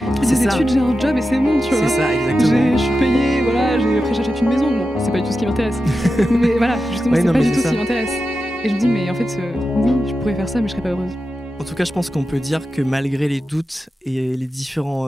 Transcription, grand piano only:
0.07 2.69 C#2 soft
0.52 1.28 C4 soft
1.00 1.72 D#4 soft
1.46 2.14 G#4 soft
1.90 2.56 D#4 soft
2.30 2.72 G#2 soft
2.73 5.42 C#2 soft
3.15 3.84 B3 soft
3.59 4.29 C#4 soft
4.02 4.75 G#4 soft
4.46 5.24 C#4 soft
4.95 5.46 G#2 soft
5.47 9.51 C#2 soft
6.04 7.12 A#3 soft
6.72 7.81 C#4 soft
7.39 8.52 F#4 soft
8.07 9.27 C#4 soft
8.83 9.55 C#3 soft
9.54 12.86 C#2 soft
9.61 12.93 C#3 soft
9.69 13.00 G#3 soft
9.76 13.07 C#4 soft
9.82 13.14 F4 soft
9.89 13.21 C#5 soft

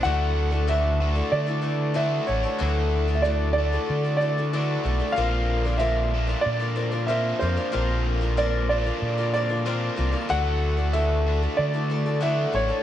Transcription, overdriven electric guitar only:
0.04 1.02 D3 medium
0.04 1.01 A3 medium
0.04 1.01 D4 medium
0.04 1.00 F#4 medium
1.00 1.96 D3 medium
1.00 1.96 A3 medium
1.00 1.98 D4 medium
1.00 1.95 F#4 medium
1.97 2.59 D3 medium
1.97 2.59 A3 medium
1.97 2.62 D4 medium
1.97 2.60 F#4 medium
2.62 3.56 D3 medium
2.62 3.56 A3 medium
2.62 3.58 D4 medium
2.62 3.57 F#4 medium
3.58 4.53 D3 medium
3.58 4.53 A3 medium
3.58 4.55 D4 medium
3.58 4.52 F#4 medium
4.54 5.16 D3 medium
4.54 5.16 A3 medium
4.54 5.19 D4 medium
4.54 5.17 F#4 medium
5.18 6.15 A#2 medium
5.18 6.13 D3 medium
5.18 6.14 A#3 medium
5.18 6.14 D4 medium
5.18 6.13 F4 medium
6.13 7.09 A#2 medium
6.13 7.09 D3 medium
6.13 7.08 A#3 medium
6.13 7.11 D4 medium
6.13 7.08 F4 medium
7.10 7.72 A#2 medium
7.10 7.73 D3 medium
7.10 7.73 A#3 medium
7.10 7.74 D4 medium
7.10 7.73 F4 medium
7.73 8.68 A#2 medium
7.73 8.68 D3 medium
7.73 8.68 A#3 medium
7.73 8.70 D4 medium
7.73 8.69 F4 medium
8.70 9.64 A#2 medium
8.70 9.65 D3 medium
8.70 9.65 A#3 medium
8.70 9.67 D4 medium
8.70 9.64 F4 medium
9.66 10.28 A#2 medium
9.66 10.28 D3 medium
9.66 10.29 A#3 medium
9.66 10.31 D4 medium
9.66 10.29 F4 medium
10.30 11.28 D3 medium
10.30 11.28 A3 medium
10.30 11.27 D4 medium
10.30 11.26 F#4 medium
11.26 12.21 D3 medium
11.26 12.21 A3 medium
11.26 12.23 D4 medium
11.26 12.21 F#4 medium
12.22 12.82 D3 medium
12.22 12.82 A3 medium
12.22 12.82 D4 medium
12.22 12.82 F#4 medium

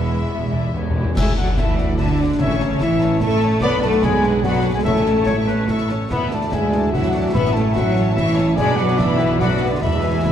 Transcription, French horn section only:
1.19 1.28 G#4 loud
1.40 1.49 F#4 medium
1.60 1.99 E4 loud
2.00 2.41 D4 loud
2.42 2.82 C#4 loud
2.82 3.21 E4 loud
3.22 3.62 A4 loud
3.63 3.83 B4 loud
3.85 4.05 A4 loud
4.04 4.45 G#4 loud
4.44 4.75 F#4 loud
4.74 4.79 G#4 loud
4.83 5.66 A4 loud
6.13 6.31 B4 medium
6.32 6.53 A4 medium
6.52 6.93 G#4 loud
6.93 7.33 F#4 loud
7.34 7.55 B4 loud
7.55 7.75 A4 medium
7.75 8.16 F#4 loud
8.17 8.58 E4 loud
8.56 8.77 G#4 loud
8.79 8.99 F#4 loud
8.98 9.40 E4 loud
9.40 9.72 F#4 loud
9.70 9.75 D4 loud
9.85 10.32 E4 loud

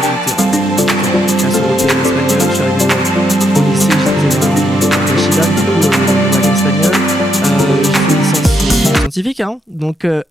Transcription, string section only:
0.00 0.34 F3 medium
0.00 0.35 A#3 medium
0.00 0.35 D5 medium
0.00 8.41 A5 medium
0.38 8.41 G2 medium
0.38 8.41 F3 medium
0.38 8.41 C4 medium
0.38 4.38 C5 medium
4.41 8.41 D5 medium
8.45 9.06 D3 medium
8.45 9.06 G3 medium
8.45 9.06 A#3 medium
8.45 9.06 F4 medium

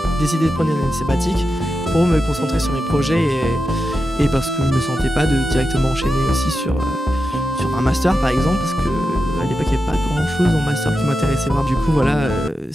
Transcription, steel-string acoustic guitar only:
0.00 0.10 G3 medium
0.00 0.11 D4 medium
0.00 0.11 G4 medium
0.00 0.10 B4 medium
0.05 1.07 F3 medium
0.32 2.38 C4 medium
0.58 1.59 A3 medium
1.08 2.18 F3 medium
1.35 2.18 F4 medium
1.60 2.64 A3 medium
1.86 3.94 A4 medium
2.12 3.15 A2 medium
2.38 4.26 C4 medium
2.64 3.67 A3 medium
3.16 4.26 A2 medium
3.43 4.46 E4 medium
3.69 4.26 A3 medium
3.94 4.26 A4 medium
4.20 5.23 E3 medium
4.46 6.35 E4 medium
4.72 5.76 G3 medium
5.25 6.35 E3 medium
5.50 7.60 G4 medium
5.76 6.28 G3 medium
6.02 6.34 B4 medium
6.29 7.34 C4 medium
6.55 6.81 D4 medium
6.82 7.84 D4 medium
7.34 8.63 C4 medium
7.60 8.43 G4 soft
7.85 8.43 D4 medium
8.12 10.19 C5 medium
8.37 9.40 F3 medium
8.63 10.71 C4 medium
8.89 9.93 A3 medium
9.41 10.51 F3 medium
9.94 10.98 A3 medium
10.20 12.29 A4 medium
10.45 11.48 A2 medium
10.72 12.48 C4 medium
10.98 12.01 A3 medium
11.49 12.48 A2 medium
11.76 12.48 E4 medium
12.03 12.48 A3 medium
12.29 12.48 A4 medium

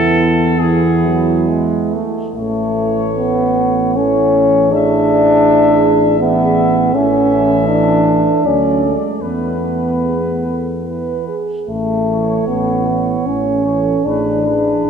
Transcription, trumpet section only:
0.00 0.57 A4 loud
0.59 1.49 G#4 medium
2.36 3.92 C#5 medium
3.94 4.70 C#5 medium
4.73 6.20 E5 medium
6.22 6.93 E5 medium
6.95 8.42 E5 medium
8.45 9.21 D5 medium
9.22 10.70 B4 soft
10.87 11.34 B4 soft
12.09 12.86 C#5 soft
12.90 13.64 C#5 soft
13.65 14.04 C#5 soft
14.07 14.44 B4 soft
14.45 14.90 B4 soft

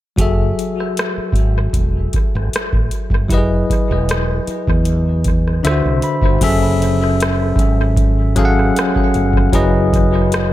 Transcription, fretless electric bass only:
0.18 0.51 F#1 medium
1.18 muted fretless electric bass stroke soft
1.33 1.67 G#1 medium
1.74 2.07 E1 medium
2.35 2.50 G#1 medium
2.53 muted fretless electric bass stroke soft
2.74 2.89 A1 medium
3.11 3.30 G1 medium
3.30 3.63 F#1 medium
3.91 4.39 E1 medium
4.48 muted fretless electric bass stroke soft
4.68 5.60 E2 medium
5.65 5.82 D2 medium
5.86 6.00 C2 medium
6.22 6.38 G1 medium
6.42 7.54 F#1 medium
7.57 8.70 G#1 medium
9.15 9.48 G1 medium
9.54 10.52 F#1 loud

